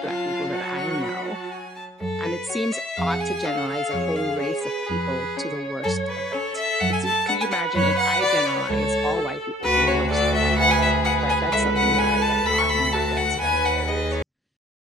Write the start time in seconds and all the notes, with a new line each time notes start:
0.03 F#3 F4 F5 A5
0.53 F#4 F#5 A5
0.77 C#6
1.02 B5
1.27 A5
1.52 G#5
1.76 A5
2.01 F#2 A4
2.25 B4
2.49 F#4 C#5
2.72 E5
2.97 F2 G#4 F5
3.10 F#5
3.20 G#5
3.44 D4 A4 F5
3.57 F#5
3.68 F5
3.91 F2 G#4 C#5
4.15 F5
4.39 C#4 C#5
4.63 B4
4.86 F2 G#4 B4
5.37 C#4 C#5
5.83 F#2 A4
6.08 B4
6.32 C#4 A4 C#5
6.57 E5
6.80 F#2 F#5
6.93 G#5
7.04 A5
7.27 D4 B4 F#5
7.41 G#5
7.51 F#5
7.75 F#2 C#5
7.98 F#5
8.22 F#4 D5
8.46 C#5
8.69 C#2 A4 C#5
9.17 F#4 A4
9.63 D2 F#4 B4
9.87 C#5
10.11 F#4 A4 D5
10.35 E5
10.58 G#4 B4 F#5
10.71 G#5
10.82 E5
11.05 B4 F#5
11.29 G#5
11.52 C#2 A4 E5
11.76 F#5
11.98 G#5
12.21 A5
12.45 D2 A4 B5
12.58 C#6
12.69 B5
12.92 F#4 A4 A5
13.17 F#5
13.41 D#2 B4 G#5
13.65 F#5
13.88 G#4 B4 D#5
14.11 C#5